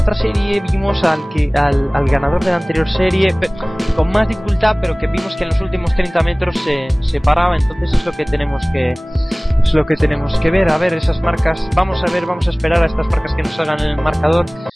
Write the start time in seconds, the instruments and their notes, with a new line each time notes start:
Already playing: upright piano A2 A3 G4 C5, analog synth pad C3 E3 G3 A3 E4, muted trumpet E5
0.00 fingered electric bass A1
0.19 upright piano A2 A3 G4 C5
0.35 muted trumpet G5, kick, closed hi-hat
0.54 closed hi-hat
0.68 fingered electric bass C2, kick, closed hi-hat
0.87 upright piano A2 A3 G4 C5, muted trumpet A5
1.03 muted trumpet B5, snare, closed hi-hat
1.38 fingered electric bass A#1, kick, closed hi-hat
1.56 closed hi-hat
1.71 fingered electric bass A1, upright piano A2 A3 G4 C5, analog synth pad E4, kick, closed hi-hat
1.91 muted trumpet C6
2.06 upright piano A2 A3 G4 C5, muted trumpet A5, kick, closed hi-hat
2.26 fingered electric bass C2
2.41 muted trumpet G5, snare, closed hi-hat
2.61 closed hi-hat
2.75 fingered electric bass A1, closed hi-hat
2.94 upright piano A2 A3 G4 C5, muted trumpet G5
3.10 fingered electric bass E2, closed hi-hat
3.29 closed hi-hat
3.44 muted trumpet E5, closed hi-hat
3.62 upright piano A2 A3 G4 C5
3.80 snare, closed hi-hat
3.99 kick
4.14 fingered electric bass A1, upright piano A2 A3 G4 C5, closed hi-hat
4.32 closed hi-hat
4.48 fingered electric bass A1, analog synth pad G3, muted trumpet E5, kick, closed hi-hat
4.85 closed hi-hat
5.02 fingered electric bass G1
5.17 snare, closed hi-hat
5.37 closed hi-hat
5.51 fingered electric bass A1, kick, closed hi-hat
5.86 muted trumpet G5, kick, closed hi-hat
6.05 closed hi-hat
6.20 fingered electric bass C2, kick, closed hi-hat
6.40 muted trumpet A5
6.55 muted trumpet B5, snare, closed hi-hat
6.90 fingered electric bass A#1, kick, closed hi-hat
7.08 closed hi-hat
7.24 fingered electric bass A1, kick, closed hi-hat
7.43 muted trumpet C6
7.59 muted trumpet A5, kick, closed hi-hat
7.78 fingered electric bass C2
7.91 muted trumpet G5, snare, closed hi-hat
8.13 closed hi-hat
8.27 fingered electric bass A1, closed hi-hat
8.45 muted trumpet G5
8.62 fingered electric bass E2, closed hi-hat
8.96 muted trumpet E5, closed hi-hat
9.15 kick
9.31 snare, closed hi-hat
9.50 kick
9.66 fingered electric bass A1, closed hi-hat
9.99 fingered electric bass A1, upright piano A2 A3 G4 C5, analog synth pad C3 E3 G3 A3 E4, muted trumpet E5, kick, closed hi-hat, maracas
10.33 upright piano A2 A3 G4 C5, closed hi-hat, maracas
10.53 fingered electric bass G1
10.68 snare, closed hi-hat, maracas
10.89 closed hi-hat
11.03 fingered electric bass A1, kick, closed hi-hat, maracas
11.23 upright piano A2 A3 G4 C5
11.37 muted trumpet G5, kick, closed hi-hat, maracas
11.57 closed hi-hat
11.71 fingered electric bass C2, kick, closed hi-hat, maracas
11.91 upright piano A2 A3 G4 C5, muted trumpet A5
12.06 muted trumpet B5, snare, closed hi-hat, maracas
12.41 fingered electric bass A#1, kick, closed hi-hat, high woodblock, maracas
12.60 closed hi-hat
12.74 fingered electric bass A1, upright piano A2 A3 G4 C5, analog synth pad E4, kick, closed hi-hat, maracas
12.94 muted trumpet C6
13.10 upright piano A2 A3 G4 C5, muted trumpet A5, kick, closed hi-hat, maracas
13.29 fingered electric bass C2
13.44 muted trumpet G5, snare, closed hi-hat, maracas
13.65 closed hi-hat
13.79 fingered electric bass A1, closed hi-hat, maracas
13.97 upright piano A2 A3 G4 C5, muted trumpet G5
14.13 fingered electric bass E2, closed hi-hat, maracas
14.33 closed hi-hat
14.47 muted trumpet E5, closed hi-hat, maracas
14.65 upright piano A2 A3 G4 C5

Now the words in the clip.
otra serie vimos al que al, al ganador de la anterior serie con más dificultad, pero que vimos que en los últimos 30 metros se, se paraba. Entonces es lo que tenemos que es lo que tenemos que ver. A ver esas marcas. Vamos a ver, vamos a esperar a estas marcas que nos salgan en el marcador.